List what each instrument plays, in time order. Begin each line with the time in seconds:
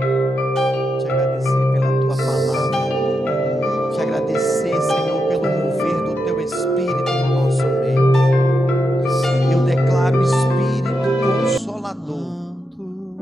Already playing: bassoon C2, harp C3 G3
0.02 vibraphone G4, clean electric guitar E5
0.38 vibraphone C5, clean electric guitar D5
0.56 violin G5
0.74 clean electric guitar G4, vibraphone G4
1.10 harp C3, vibraphone C5, clean electric guitar E5
1.46 harp G3, clean electric guitar D5
1.82 vibraphone G4, clean electric guitar C5
2.19 bassoon C2, vibraphone A4, clean electric guitar E5
2.54 harp D3, clean electric guitar D5, vibraphone D5
2.73 violin G5
2.91 clean electric guitar G4, vibraphone A4
3.27 harp D3, vibraphone D5, clean electric guitar E5
3.62 harp A3, clean electric guitar D5
3.99 vibraphone A4, clean electric guitar B4
4.35 vibraphone A4, clean electric guitar E5
4.72 harp D3, clean electric guitar D5, vibraphone D5
4.89 violin G5
5.08 clean electric guitar G4, vibraphone A4
5.44 harp D3, vibraphone D5, clean electric guitar E5
5.80 harp A3, clean electric guitar D5
6.17 vibraphone A4, clean electric guitar B4
6.52 bassoon C2, vibraphone F4, clean electric guitar E5
6.88 harp C3, vibraphone A4, clean electric guitar D5
7.06 violin F5
7.24 vibraphone F4, clean electric guitar G4
7.60 harp C3, vibraphone A4, clean electric guitar E5
7.96 harp F3, vibraphone G4, clean electric guitar D5
8.14 violin A5
8.33 vibraphone F4, clean electric guitar C5
8.69 vibraphone F4, clean electric guitar E5
9.05 harp C3, vibraphone A4, clean electric guitar D5
9.23 violin F5
9.42 vibraphone F4, clean electric guitar G4
9.77 harp C3, vibraphone A4, clean electric guitar E5
10.14 harp F3, vibraphone G4, clean electric guitar D5
10.32 violin A5
10.50 vibraphone F4, clean electric guitar C5
10.86 bassoon C2, violin section E4 B4, clean electric guitar E5
11.04 vibraphone G4
11.22 harp C3, clean electric guitar D5
11.41 vibraphone C5